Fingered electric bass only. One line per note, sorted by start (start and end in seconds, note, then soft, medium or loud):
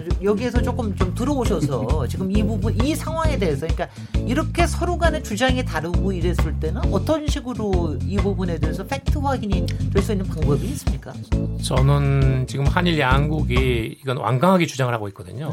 0.56 0.98 F1 medium
1.01 1.68 A1 medium
1.90 2.15 F1 medium
2.35 2.60 G1 medium
2.63 2.79 G1 medium
2.80 3.22 A1 medium
3.25 3.50 A#1 medium
4.15 4.56 A1 medium
4.60 5.27 C#2 medium
5.50 5.74 A1 medium
5.94 6.19 B1 medium
6.21 6.38 B1 medium
6.39 6.81 C#2 medium
6.84 7.09 F#1 medium
7.74 8.15 F1 medium
8.19 8.86 A1 medium
9.08 9.33 F1 medium
9.53 9.78 G1 medium
9.80 9.96 G1 medium
9.98 10.39 A1 medium
10.43 10.68 A#1 medium
11.32 11.74 A1 medium
11.77 12.45 C#2 medium
12.67 12.92 A1 medium
13.11 13.36 B1 medium
13.39 13.55 B1 medium
13.57 13.81 C#2 medium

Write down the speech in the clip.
여기에서 조금 좀 들어오셔서 지금 이 부분 이 상황에 대해서 그러니까 이렇게 서로 간의 주장이 다르고 이랬을 때는 어떤 식으로 이 부분에 대해서 팩트 확인이 될 수 있는 방법이 있습니까? 저는 지금 한일 양국이 이건 완강하게 주장을 하고 있거든요.